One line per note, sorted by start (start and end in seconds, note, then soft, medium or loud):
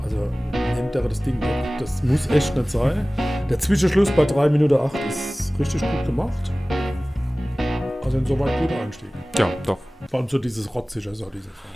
0.11 0.51 B1 loud
0.53 0.75 A#1 medium
0.53 0.71 B3 medium
0.53 0.70 D#4 medium
0.53 0.71 D#4 loud
0.53 0.70 F#4 medium
0.53 0.71 F#4 medium
0.53 0.70 B4 medium
0.53 0.70 D#5 loud
0.75 0.92 D#4 medium
0.75 0.92 F#4 medium
0.75 0.92 B4 medium
0.75 0.93 D#5 medium
0.99 1.40 G#1 medium
1.41 1.63 C#2 medium
1.41 1.59 B3 medium
1.41 1.58 D#4 medium
1.41 1.59 D#4 medium
1.41 1.58 F#4 medium
1.41 1.60 F#4 medium
1.41 1.58 B4 medium
1.41 1.59 D#5 loud
1.63 1.78 B3 medium
1.63 1.77 D#4 medium
1.63 1.77 F#4 medium
1.63 1.73 B4 soft
1.63 1.73 D#5 soft
1.87 2.27 F#1 loud
2.08 2.17 F#2 medium
2.08 2.17 C#3 medium
2.29 2.71 F#1 medium
2.29 2.47 A#3 medium
2.29 2.39 A#3 medium
2.29 2.46 C#4 medium
2.29 2.39 C#4 medium
2.29 2.47 C#4 medium
2.29 2.46 F#4 medium
2.29 2.39 F#4 medium
2.29 2.48 F#4 medium
2.29 2.47 A#4 medium
2.29 2.47 C#5 medium
2.53 2.61 F#2 medium
2.53 2.61 C#3 medium
2.74 3.15 G#1 medium
2.96 3.05 F#2 medium
2.96 3.05 C#3 medium
3.18 3.60 A#1 medium
3.18 3.35 A#3 medium
3.18 3.27 A#3 medium
3.18 3.34 C#4 medium
3.18 3.27 C#4 medium
3.18 3.35 C#4 medium
3.18 3.27 F#4 medium
3.18 3.35 F#4 medium
3.18 3.36 F#4 loud
3.18 3.35 A#4 medium
3.18 3.35 C#5 loud
3.40 3.49 F#2 medium
3.40 3.49 C#3 medium
3.63 4.03 C#2 medium
3.85 3.93 C#3 medium
4.06 4.27 B1 loud
4.06 4.15 G#3 medium
4.06 4.23 G#3 medium
4.06 4.15 C#4 medium
4.06 4.23 C#4 loud
4.06 4.24 C#4 medium
4.06 4.15 F4 medium
4.06 4.23 F4 medium
4.06 4.24 F4 medium
4.06 4.23 G#4 medium
4.06 4.23 C#5 medium
4.28 4.37 C#3 medium
4.28 4.44 C#4 medium
4.28 4.44 F4 medium
4.28 4.45 G#4 medium
4.28 4.45 C#5 medium
4.73 4.81 C#3 medium
4.94 5.11 G#3 medium
4.94 5.03 G#3 medium
4.94 5.10 C#4 medium
4.94 5.12 C#4 medium
4.94 5.03 C#4 medium
4.94 5.11 F4 medium
4.94 5.12 F4 medium
4.94 5.04 F4 medium
4.94 5.11 G#4 medium
4.94 5.11 C#5 loud
5.16 5.30 G#3 soft
5.16 5.30 C#4 medium
5.16 5.30 F4 medium
5.39 5.80 F#1 loud
5.61 5.69 F#2 medium
5.61 5.69 C#3 medium
5.81 6.24 A#1 medium
5.81 5.99 A#3 medium
5.81 5.91 A#3 medium
5.81 5.98 C#4 medium
5.81 5.91 C#4 medium
5.81 6.00 C#4 medium
5.81 5.98 F#4 medium
5.81 5.91 F#4 medium
5.81 6.00 F#4 medium
5.81 5.99 A#4 medium
5.81 5.99 C#5 medium
6.05 6.13 F#2 medium
6.05 6.13 C#3 medium
6.27 6.68 F#1 medium
6.49 6.57 F#2 medium
6.49 6.57 C#3 medium
6.70 7.12 C#2 medium
6.70 6.87 A#3 medium
6.70 6.79 A#3 medium
6.70 6.87 C#4 medium
6.70 6.88 C#4 medium
6.70 6.80 C#4 medium
6.70 6.87 F#4 medium
6.70 6.80 F#4 medium
6.70 6.88 F#4 loud
6.70 6.87 A#4 medium
6.70 6.87 C#5 loud
6.93 7.01 F#2 medium
6.93 7.02 C#3 medium
7.16 7.56 B1 loud
7.38 7.46 B2 medium
7.38 7.46 F#3 medium
7.58 7.79 A#1 medium
7.58 7.76 B3 medium
7.58 7.67 B3 medium
7.58 7.75 D#4 medium
7.58 7.68 D#4 medium
7.58 7.76 D#4 medium
7.58 7.75 F#4 medium
7.58 7.68 F#4 medium
7.58 7.76 F#4 medium
7.58 7.75 B4 medium
7.58 7.75 D#5 loud
7.81 7.90 B2 medium
7.81 7.90 F#3 medium
7.81 7.97 D#4 medium
7.81 7.97 F#4 medium
7.81 7.97 B4 medium
7.81 7.97 D#5 medium
8.03 8.44 G#1 loud
8.25 8.34 B2 medium
8.25 8.34 F#3 medium
8.46 8.68 C#2 medium
8.46 8.64 B3 medium
8.46 8.56 B3 medium
8.46 8.63 D#4 loud
8.46 8.64 D#4 medium
8.46 8.56 D#4 medium
8.46 8.63 F#4 medium
8.46 8.56 F#4 medium
8.46 8.65 F#4 medium
8.46 8.63 B4 medium
8.46 8.64 D#5 loud
8.69 8.78 B2 medium
8.69 8.78 F#3 medium
8.69 8.83 B3 soft
8.69 8.82 D#4 medium
8.69 8.82 F#4 medium
8.69 8.78 B4 soft
8.69 8.78 D#5 soft
9.14 9.22 F#2 medium
9.14 9.22 C#3 medium
9.34 9.52 A#3 medium
9.34 9.44 A#3 medium
9.34 9.51 C#4 medium
9.34 9.52 C#4 medium
9.34 9.44 C#4 medium
9.34 9.51 F#4 medium
9.34 9.44 F#4 medium
9.34 9.53 F#4 medium
9.34 9.52 A#4 medium
9.34 9.52 C#5 loud
9.58 9.66 F#2 medium
9.58 9.66 C#3 medium
10.01 10.07 F#2 medium
10.01 10.07 C#3 medium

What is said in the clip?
Also nehmt da das Ding weg. Das muss echt nicht sein. Der Zwischenschluss bei 3 Minuten 8 ist richtig gut gemacht. Also insoweit guter Einstieg. Ja, doch. Vor allem so dieses Rotzige, so diese